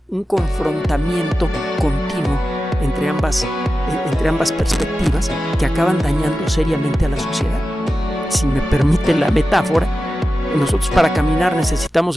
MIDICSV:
0, 0, Header, 1, 4, 480
1, 0, Start_track
1, 0, Tempo, 468750
1, 387, Time_signature, 4, 2, 24, 8
1, 12159, End_track
2, 0, Start_track
2, 0, Title_t, "String section"
2, 0, Program_c, 0, 48
2, 386, Note_on_c, 0, 69, 65
2, 387, Note_on_c, 0, 54, 76
2, 387, Note_on_c, 0, 57, 67
2, 388, Note_on_c, 0, 62, 68
2, 388, Note_on_c, 0, 74, 83
2, 2287, Note_off_c, 0, 69, 0
2, 2288, Note_off_c, 0, 57, 0
2, 2288, Note_off_c, 0, 62, 0
2, 2288, Note_off_c, 0, 74, 0
2, 2306, Note_on_c, 0, 59, 66
2, 2306, Note_on_c, 0, 61, 65
2, 2308, Note_on_c, 0, 71, 68
2, 2308, Note_on_c, 0, 73, 79
2, 4189, Note_off_c, 0, 54, 0
2, 4207, Note_off_c, 0, 59, 0
2, 4208, Note_off_c, 0, 71, 0
2, 4229, Note_on_c, 0, 52, 72
2, 4229, Note_on_c, 0, 56, 68
2, 4229, Note_on_c, 0, 68, 67
2, 6128, Note_off_c, 0, 68, 0
2, 6129, Note_off_c, 0, 56, 0
2, 6146, Note_on_c, 0, 66, 66
2, 6147, Note_on_c, 0, 57, 67
2, 8025, Note_off_c, 0, 61, 0
2, 8026, Note_off_c, 0, 73, 0
2, 8029, Note_off_c, 0, 52, 0
2, 8047, Note_off_c, 0, 66, 0
2, 8067, Note_on_c, 0, 62, 67
2, 8067, Note_on_c, 0, 74, 79
2, 8068, Note_on_c, 0, 54, 72
2, 8069, Note_on_c, 0, 69, 66
2, 9948, Note_off_c, 0, 57, 0
2, 9968, Note_off_c, 0, 62, 0
2, 9968, Note_off_c, 0, 69, 0
2, 9968, Note_off_c, 0, 74, 0
2, 9987, Note_on_c, 0, 59, 65
2, 9988, Note_on_c, 0, 61, 68
2, 9988, Note_on_c, 0, 71, 71
2, 9988, Note_on_c, 0, 73, 79
2, 11869, Note_off_c, 0, 54, 0
2, 11888, Note_off_c, 0, 59, 0
2, 11888, Note_off_c, 0, 61, 0
2, 11888, Note_off_c, 0, 71, 0
2, 11908, Note_on_c, 0, 52, 76
2, 11908, Note_on_c, 0, 56, 68
2, 11908, Note_on_c, 0, 61, 68
2, 11908, Note_on_c, 0, 68, 68
2, 12159, Note_off_c, 0, 52, 0
2, 12159, Note_off_c, 0, 56, 0
2, 12159, Note_off_c, 0, 61, 0
2, 12159, Note_off_c, 0, 68, 0
2, 12159, Note_off_c, 0, 73, 0
2, 12159, End_track
3, 0, Start_track
3, 0, Title_t, "Steel-string acoustic guitar"
3, 0, Program_c, 1, 25
3, 375, Note_on_c, 1, 54, 66
3, 383, Note_on_c, 1, 57, 62
3, 392, Note_on_c, 1, 62, 58
3, 400, Note_on_c, 1, 66, 74
3, 1552, Note_off_c, 1, 54, 0
3, 1556, Note_off_c, 1, 57, 0
3, 1560, Note_off_c, 1, 62, 0
3, 1564, Note_off_c, 1, 66, 0
3, 1575, Note_on_c, 1, 54, 81
3, 1583, Note_on_c, 1, 57, 77
3, 1591, Note_on_c, 1, 62, 76
3, 1599, Note_on_c, 1, 66, 90
3, 2272, Note_off_c, 1, 54, 0
3, 2276, Note_off_c, 1, 57, 0
3, 2280, Note_off_c, 1, 62, 0
3, 2284, Note_off_c, 1, 66, 0
3, 2294, Note_on_c, 1, 54, 68
3, 2303, Note_on_c, 1, 59, 62
3, 2311, Note_on_c, 1, 61, 61
3, 2319, Note_on_c, 1, 66, 71
3, 3472, Note_off_c, 1, 54, 0
3, 3476, Note_off_c, 1, 59, 0
3, 3480, Note_off_c, 1, 61, 0
3, 3484, Note_off_c, 1, 66, 0
3, 3496, Note_on_c, 1, 54, 80
3, 3504, Note_on_c, 1, 59, 73
3, 3512, Note_on_c, 1, 61, 73
3, 3520, Note_on_c, 1, 66, 86
3, 4192, Note_off_c, 1, 54, 0
3, 4196, Note_off_c, 1, 59, 0
3, 4201, Note_off_c, 1, 61, 0
3, 4205, Note_off_c, 1, 66, 0
3, 4215, Note_on_c, 1, 52, 68
3, 4223, Note_on_c, 1, 56, 61
3, 4231, Note_on_c, 1, 61, 61
3, 4240, Note_on_c, 1, 64, 76
3, 5392, Note_off_c, 1, 52, 0
3, 5396, Note_off_c, 1, 56, 0
3, 5400, Note_off_c, 1, 61, 0
3, 5404, Note_off_c, 1, 64, 0
3, 5415, Note_on_c, 1, 52, 81
3, 5422, Note_on_c, 1, 56, 76
3, 5431, Note_on_c, 1, 61, 77
3, 5439, Note_on_c, 1, 64, 89
3, 6112, Note_off_c, 1, 52, 0
3, 6116, Note_off_c, 1, 56, 0
3, 6120, Note_off_c, 1, 61, 0
3, 6124, Note_off_c, 1, 64, 0
3, 6134, Note_on_c, 1, 54, 68
3, 6142, Note_on_c, 1, 57, 62
3, 6150, Note_on_c, 1, 61, 60
3, 6159, Note_on_c, 1, 64, 74
3, 7312, Note_off_c, 1, 54, 0
3, 7316, Note_off_c, 1, 57, 0
3, 7320, Note_off_c, 1, 61, 0
3, 7324, Note_off_c, 1, 64, 0
3, 7333, Note_on_c, 1, 54, 80
3, 7341, Note_on_c, 1, 57, 74
3, 7349, Note_on_c, 1, 61, 73
3, 7358, Note_on_c, 1, 64, 89
3, 8031, Note_off_c, 1, 54, 0
3, 8035, Note_off_c, 1, 57, 0
3, 8039, Note_off_c, 1, 61, 0
3, 8043, Note_off_c, 1, 64, 0
3, 8054, Note_on_c, 1, 54, 69
3, 8062, Note_on_c, 1, 57, 62
3, 8070, Note_on_c, 1, 62, 62
3, 8078, Note_on_c, 1, 66, 75
3, 9231, Note_off_c, 1, 54, 0
3, 9235, Note_off_c, 1, 57, 0
3, 9239, Note_off_c, 1, 62, 0
3, 9244, Note_off_c, 1, 66, 0
3, 9254, Note_on_c, 1, 54, 78
3, 9262, Note_on_c, 1, 57, 74
3, 9271, Note_on_c, 1, 62, 76
3, 9279, Note_on_c, 1, 66, 90
3, 9952, Note_off_c, 1, 54, 0
3, 9956, Note_off_c, 1, 57, 0
3, 9960, Note_off_c, 1, 62, 0
3, 9964, Note_off_c, 1, 66, 0
3, 9975, Note_on_c, 1, 54, 67
3, 9983, Note_on_c, 1, 59, 62
3, 9992, Note_on_c, 1, 61, 62
3, 10000, Note_on_c, 1, 66, 78
3, 11152, Note_off_c, 1, 54, 0
3, 11156, Note_off_c, 1, 59, 0
3, 11160, Note_off_c, 1, 61, 0
3, 11164, Note_off_c, 1, 66, 0
3, 11175, Note_on_c, 1, 54, 81
3, 11183, Note_on_c, 1, 59, 74
3, 11192, Note_on_c, 1, 61, 74
3, 11200, Note_on_c, 1, 66, 92
3, 11872, Note_off_c, 1, 54, 0
3, 11876, Note_off_c, 1, 59, 0
3, 11880, Note_off_c, 1, 61, 0
3, 11885, Note_off_c, 1, 66, 0
3, 11894, Note_on_c, 1, 52, 69
3, 11901, Note_on_c, 1, 56, 62
3, 11910, Note_on_c, 1, 61, 65
3, 11918, Note_on_c, 1, 64, 73
3, 12159, Note_off_c, 1, 52, 0
3, 12159, Note_off_c, 1, 56, 0
3, 12159, Note_off_c, 1, 61, 0
3, 12159, Note_off_c, 1, 64, 0
3, 12159, End_track
4, 0, Start_track
4, 0, Title_t, "Drums"
4, 386, Note_on_c, 9, 36, 104
4, 489, Note_off_c, 9, 36, 0
4, 866, Note_on_c, 9, 36, 108
4, 968, Note_off_c, 9, 36, 0
4, 1346, Note_on_c, 9, 36, 109
4, 1448, Note_off_c, 9, 36, 0
4, 1826, Note_on_c, 9, 36, 114
4, 1929, Note_off_c, 9, 36, 0
4, 2306, Note_on_c, 9, 36, 113
4, 2409, Note_off_c, 9, 36, 0
4, 2787, Note_on_c, 9, 36, 112
4, 2889, Note_off_c, 9, 36, 0
4, 3267, Note_on_c, 9, 36, 120
4, 3369, Note_off_c, 9, 36, 0
4, 3747, Note_on_c, 9, 36, 119
4, 3849, Note_off_c, 9, 36, 0
4, 4227, Note_on_c, 9, 36, 107
4, 4329, Note_off_c, 9, 36, 0
4, 4707, Note_on_c, 9, 36, 111
4, 4809, Note_off_c, 9, 36, 0
4, 5187, Note_on_c, 9, 36, 119
4, 5289, Note_off_c, 9, 36, 0
4, 5667, Note_on_c, 9, 36, 120
4, 5769, Note_off_c, 9, 36, 0
4, 6147, Note_on_c, 9, 36, 115
4, 6249, Note_off_c, 9, 36, 0
4, 6627, Note_on_c, 9, 36, 113
4, 6729, Note_off_c, 9, 36, 0
4, 7106, Note_on_c, 9, 36, 115
4, 7209, Note_off_c, 9, 36, 0
4, 7586, Note_on_c, 9, 36, 120
4, 7688, Note_off_c, 9, 36, 0
4, 8066, Note_on_c, 9, 36, 105
4, 8168, Note_off_c, 9, 36, 0
4, 8546, Note_on_c, 9, 36, 110
4, 8649, Note_off_c, 9, 36, 0
4, 9026, Note_on_c, 9, 36, 113
4, 9129, Note_off_c, 9, 36, 0
4, 9507, Note_on_c, 9, 36, 114
4, 9609, Note_off_c, 9, 36, 0
4, 9987, Note_on_c, 9, 36, 104
4, 10089, Note_off_c, 9, 36, 0
4, 10467, Note_on_c, 9, 36, 103
4, 10569, Note_off_c, 9, 36, 0
4, 10947, Note_on_c, 9, 36, 107
4, 11049, Note_off_c, 9, 36, 0
4, 11426, Note_on_c, 9, 36, 114
4, 11529, Note_off_c, 9, 36, 0
4, 11906, Note_on_c, 9, 36, 101
4, 12008, Note_off_c, 9, 36, 0
4, 12159, End_track
0, 0, End_of_file